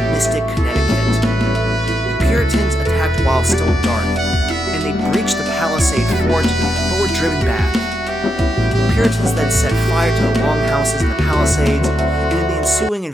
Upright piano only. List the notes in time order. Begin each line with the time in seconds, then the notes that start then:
Already playing: G3 B3 C#4 E4
0.89 G3 B3 C#4 E4
1.06 G3 B3 C#4 E4
1.37 G3 B3 C#4
1.43 E4
2.19 G3 B3 C#4 E4
3.49 G3 B3 D4 F#4
3.66 G3 B3 D4 F#4
3.97 G3 B3
4.01 D4
4.95 G3 B3
4.99 D4 F#5
6.10 G3 B3 D4 F#4
6.27 G3 B3 D4 F#4
6.59 G3 B3
6.63 D4 F#5
8.24 G3 B3 C#4 E4
8.71 G3 B3 C#4 E4
8.89 G3 B3 C#4 E4
9.20 G3 B3 C#4
9.26 F#5
10.17 G3 B3 C#4
10.24 E4
11.32 F#3 A3 C4 E4
11.50 F#3 A3 E4
11.81 F#3 A3
11.85 C4 E4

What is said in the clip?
Mystic, Connecticut. The Puritans attacked while still dark, and they breached the palisade fort but were driven back. The Puritans then set fire to the longhouses and the palisades, and in the ensuing